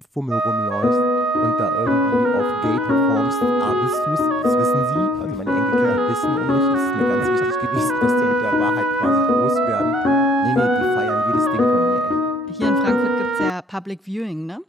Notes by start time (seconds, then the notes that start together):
0.31 D#5
0.71 C#5
0.83 B3 D#5
1.35 D#4
1.87 C#4 B4
2.12 B3
2.26 A#4
2.40 G#4
2.64 D#4
2.78 B4
2.89 C#4 A#4
3.17 G#4
3.41 B3
3.67 F#4
3.94 D#5
4.19 D#4
4.31 C#5
4.44 B3 D#5
4.95 D#4
5.47 C#4 B4
5.72 B3
5.85 A#4
5.98 G#4
6.23 D#4
6.37 A#4
6.49 C#4 G#4
6.75 F#4
7.00 B3
7.25 F#4
7.51 C#5
7.76 D#4
7.90 B4
8.01 B3
8.52 D#4
9.03 C#4 D#5
9.29 B3
9.56 E5
9.80 D#4
9.94 F#5
10.05 C#4 G#5
10.56 B3 F#5
10.81 F#4
11.09 D#5
11.33 D#4
11.47 C#5
11.59 B3 D#5
12.10 D#4
12.62 C#4 B4
12.87 B3 A#4
13.39 D#4